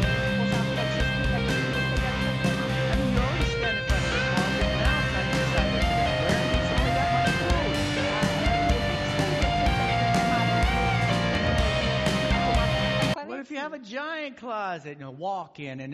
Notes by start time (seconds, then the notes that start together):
0.01 C2 C3 G3 C4 D#4 C5, kick, open hi-hat
0.26 C2 C3 G3, open hi-hat
0.51 C2 C3 G3, snare, open hi-hat
0.76 C3 G3 C4 D#5, open hi-hat
1.00 C2 C3 G3 C5, kick, open hi-hat
1.24 C2 C3 G3, kick, open hi-hat
1.38 A#4
1.47 C3 G3 C4 C5, snare, open hi-hat
1.73 C2 C3 G3 C5, open hi-hat
1.97 C2 C3 G3 C4 D#4, kick, open hi-hat
2.21 C3 G3, open hi-hat
2.44 C2 C3 G3, snare, open hi-hat
2.68 C2 C3 G3 C4, open hi-hat
2.93 C2 C3 G3, kick, open hi-hat
3.16 C2 C3 G3 C4, kick, open hi-hat
3.40 A#4, kick, crash
3.64 C5
3.90 C2 C3 G3 C4, kick, crash
4.12 C2 C3 G3 C4 C5
4.37 C2 C3 G3 C4, snare, open hi-hat
4.61 C2 C3 G3 C4 D#5, kick
4.85 C2 C3 G3 C4 C5, kick, open hi-hat
5.10 C2 C3 G3 C4
5.33 C2 C3 G3 C4, snare, open hi-hat
5.58 C2 C3 G3 C4 D#5, kick
5.81 F1 F2 C3 F3 F5, kick, open hi-hat
6.05 F1 F2 C3 F3 D#5
6.29 F1 F2 C3 F3, snare, open hi-hat
6.53 F1 F2 C3 F3 D#5, kick
6.78 F1 F2 C3 F3 F5, kick, open hi-hat
7.01 F1 F2 C3 F3
7.25 F#1 F2 C3 F3 C5, snare, open hi-hat
7.49 G1 G2 D3 G3 D5, kick
7.74 G1 G2 D3 G3, crash
7.98 G1 G2 D3 G3 D5
8.22 G1 G2 D3 G3, snare, open hi-hat
8.44 G1 G2 D3 G3 F5, kick
8.69 G1 G2 D3 G3 D5, kick, open hi-hat
8.93 G1 G2 D3 G3
9.07 snare
9.18 G1 G2 D3 G3, snare, open hi-hat
9.42 G1 G2 D3 G3 F5, kick
9.66 A#1 A#2 F3 A#3 G5, kick, open hi-hat
9.88 A#1 A#2 F3 A#3 F5
9.92 A#2 F3 A#3
10.14 A#1 A#2 F3 A#3, snare, open hi-hat
10.37 A#1 A#2 F3 A#3 F5
10.61 A#1 A#2 F3 A#3 G5, kick, open hi-hat
10.85 A#1 A#2 F3 A#3
11.00 snare
11.09 A#1 A#2 F3 D5, snare
11.13 A#3
11.33 D2 A#2 F3 A#3 D#5, mid tom
11.47 floor tom
11.58 C2 C3 G3 C4 D#4, kick, crash
11.81 C2 C3 G3 C4 D#5
12.06 C2 C3 G3 C4, snare, open hi-hat
12.30 C2 C3 G3 C4 F5, kick
12.54 C2 C3 G3 C4 D#5, kick, open hi-hat
12.78 C2 C3 G3 C4 D#4
13.02 C2 C3 G3 C4 D#4 D#5, snare, open hi-hat